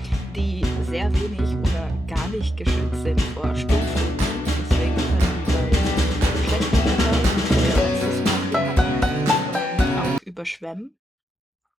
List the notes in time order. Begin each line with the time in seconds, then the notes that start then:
Already playing: B1 F#4
0.12 kick, snare, mid tom
0.38 floor tom
0.63 B2, kick, snare, floor tom
0.76 floor tom
0.88 B2
1.02 floor tom
1.14 kick, snare
1.39 B2, floor tom
1.52 mid tom
1.65 B1, kick, snare, floor tom
1.90 floor tom
2.16 kick, snare, mid tom
2.41 floor tom
2.67 B2, kick, snare, floor tom
2.80 floor tom
2.92 B2
3.05 floor tom
3.17 kick, snare
3.44 B2, floor tom
3.57 mid tom
3.69 B1 B2 E3 A3 D4 F#4, kick, snare, floor tom, tambourine
3.82 tambourine
3.93 A3 D4 F#4, snare, floor tom, tambourine
4.19 E3 A3 D4 F#4, kick, snare, clap, mid tom, tambourine
4.45 A3 D4 F#4, snare, floor tom, tambourine
4.70 B2 E3 A3 D4 F#4, kick, snare, floor tom
4.83 floor tom, tambourine
4.96 B2 A3 D4 F#4, snare
5.08 floor tom, tambourine
5.20 E3 A3 D4 F#4, kick, snare, clap, tambourine
5.45 B1 D4 G4, snare, floor tom, tambourine
5.50 B3
5.58 mid tom, tambourine
5.72 B1 B2 G3 B3 D4 G4, kick, snare, floor tom
5.83 snare, tambourine
5.97 B3 D4 G4, snare, floor tom, tambourine
6.09 snare, tambourine
6.22 G3 B3 D4 G4, kick, snare, clap, mid tom, tambourine
6.35 snare, floor tom
6.47 B3 D4 G4, snare, floor tom, tambourine
6.60 snare
6.73 B1 B2 G3 B3 E4 F#4, kick, snare, floor tom, mid tom, tambourine
6.86 snare, floor tom
6.98 B2 F#4, snare, clap, floor tom
7.03 B3 E4
7.12 snare, floor tom
7.24 G3 B3 E4, kick, snare, clap, tambourine
7.28 F#4
7.37 snare
7.44 snare
7.50 B2 E4 F#4, snare, floor tom, mid tom, tambourine
7.54 B3, snare
7.63 snare, mid tom
7.69 snare
7.75 F#2 B2 F#3 B3 C#4 F#4 C#5, kick, crash, tambourine
7.89 tambourine
8.00 B2 C#4 F#4, ride, tambourine
8.05 B3
8.13 tambourine
8.25 F#2 F#3 B3 C#4 F#4, snare, clap, ride, tambourine
8.39 snare
8.52 C#3 B3 C#4 F#4 E5, ride
8.65 tambourine
8.76 B2 C#3 F#3 B3 C#4 F#4 F#5, kick, ride
9.02 B3 C#4 F#4 F#5, kick, ride, tambourine
9.06 D3
9.15 tambourine
9.27 F#3 B3 C#4 A5, snare, clap, ride, tambourine
9.31 F#3 F#4
9.53 E3 B3 C#4 F#4 G5, ride, tambourine
9.78 B2 C#3 F#3 A3 C#4 F#4 F#5, kick, ride, tambourine
9.91 tambourine
10.03 B2 A3 C#4 F#4, ride, tambourine